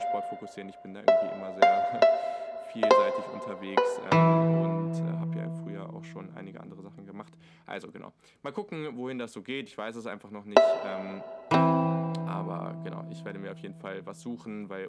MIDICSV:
0, 0, Header, 1, 3, 480
1, 0, Start_track
1, 0, Tempo, 500000
1, 14270, End_track
2, 0, Start_track
2, 0, Title_t, "Shamisen"
2, 0, Program_c, 0, 106
2, 0, Note_on_c, 0, 77, 69
2, 992, Note_off_c, 0, 77, 0
2, 1036, Note_on_c, 0, 76, 60
2, 1372, Note_off_c, 0, 76, 0
2, 1372, Note_on_c, 0, 72, 60
2, 1526, Note_off_c, 0, 72, 0
2, 1558, Note_on_c, 0, 77, 69
2, 1901, Note_off_c, 0, 77, 0
2, 1941, Note_on_c, 0, 76, 68
2, 2690, Note_off_c, 0, 76, 0
2, 2717, Note_on_c, 0, 76, 45
2, 2786, Note_off_c, 0, 76, 0
2, 2790, Note_on_c, 0, 72, 61
2, 3584, Note_off_c, 0, 72, 0
2, 3623, Note_on_c, 0, 71, 59
2, 3940, Note_off_c, 0, 71, 0
2, 3952, Note_on_c, 0, 64, 54
2, 7885, Note_off_c, 0, 64, 0
2, 10143, Note_on_c, 0, 76, 75
2, 11041, Note_off_c, 0, 76, 0
2, 11078, Note_on_c, 0, 60, 60
2, 11519, Note_off_c, 0, 60, 0
2, 11519, Note_on_c, 0, 61, 60
2, 11683, Note_off_c, 0, 61, 0
2, 11683, Note_on_c, 0, 62, 60
2, 11846, Note_off_c, 0, 62, 0
2, 11846, Note_on_c, 0, 63, 60
2, 12019, Note_off_c, 0, 63, 0
2, 12019, Note_on_c, 0, 64, 60
2, 13985, Note_off_c, 0, 64, 0
2, 14270, End_track
3, 0, Start_track
3, 0, Title_t, "Koto"
3, 0, Program_c, 1, 107
3, 3952, Note_on_c, 1, 52, 45
3, 7197, Note_off_c, 1, 52, 0
3, 11050, Note_on_c, 1, 52, 41
3, 14270, Note_off_c, 1, 52, 0
3, 14270, End_track
0, 0, End_of_file